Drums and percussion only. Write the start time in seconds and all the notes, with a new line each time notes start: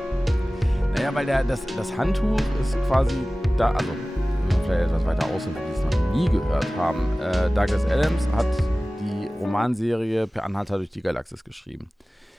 0.27 kick, closed hi-hat
0.62 kick
0.97 cross-stick, snare, closed hi-hat
1.68 closed hi-hat
2.38 cross-stick, snare, closed hi-hat
2.94 kick
3.09 closed hi-hat
3.44 kick
3.79 cross-stick, snare, closed hi-hat
4.50 kick, closed hi-hat
5.21 cross-stick, snare, closed hi-hat
5.92 kick, closed hi-hat
6.27 kick
6.62 cross-stick, snare, closed hi-hat
7.33 closed hi-hat
7.68 closed hi-hat, shaker
7.87 snare
8.03 cross-stick, snare, closed hi-hat
8.39 shaker
8.59 kick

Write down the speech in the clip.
Naja, weil der, das, das Handtuch ist quasi da, also wir müssen vielleicht etwas weiter ausführen, für die es noch nie gehört haben. Äh, Douglas Adams hat die Romanserie Per Anhalter durch die Galaxis geschrieben.